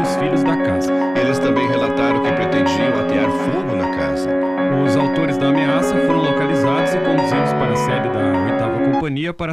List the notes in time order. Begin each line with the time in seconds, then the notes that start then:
0.03 F#2 C#5
0.18 F#4
0.32 C#4 C#5
0.46 A#5
0.59 C#5
0.74 F#4
0.88 C#4 C#5
1.01 A#5
1.15 F2 C#5
1.29 G#4
1.43 C#4 C#5
1.56 B5
1.69 C#5
1.83 G#4
1.97 C#4 C#5
2.11 B5
2.24 E2 C#5
2.38 F#4
2.52 C#4 C#5
2.66 A#5
2.80 F2 C#5
2.95 G#4
3.09 C#4 C#5
3.24 B5
3.39 F#2 C#5
3.55 F#4
3.69 C#4 C#5
3.83 A#5
3.98 C#5
4.13 F#4
4.28 C#4 C#5
4.43 A#5
4.57 F#2 C#5
4.72 F#4
4.85 C#4 C#5
5.00 A#5
5.13 C#5
5.28 F#4
5.41 C#4 C#5
5.55 A#5
5.68 F2 C#5
5.82 G#4
5.96 C#4 C#5
6.10 B5
6.24 C#5
6.37 G#4
6.51 C#4 C#5
6.64 B5
6.78 E2 C#5
6.91 F#4
7.04 C#4 C#5
7.18 A#5
7.31 D2 B4
7.46 F#4
7.60 B3 B4
7.75 B5
7.89 C#2 C#5
8.04 F#4
8.19 C#4 C#5
8.34 A#5
8.49 C#2 C#5
8.64 F4
8.78 C#4 C#5
8.93 G#5